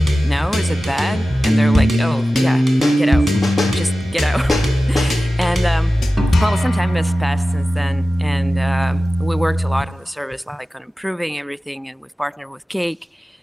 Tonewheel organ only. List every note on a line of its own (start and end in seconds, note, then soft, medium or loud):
0.07 0.36 D2 medium
0.38 0.46 D2 soft
0.53 0.82 F2 medium
0.84 0.91 F2 soft
0.99 1.13 G2 medium
1.14 1.29 F2 medium
1.30 1.44 C2 medium
1.45 1.89 A2 medium
1.90 2.34 A#2 medium
2.35 2.80 C3 medium
2.81 3.26 D3 medium
3.26 3.71 G2 medium
3.73 4.02 F#2 medium
4.04 4.12 F#2 soft
4.19 4.34 D2 medium
4.34 4.49 C2 medium
4.49 4.63 A1 medium
4.64 5.09 C2 medium
5.10 5.55 A#1 medium
5.56 6.01 A1 medium
6.02 6.32 G1 medium
6.33 9.81 F2 medium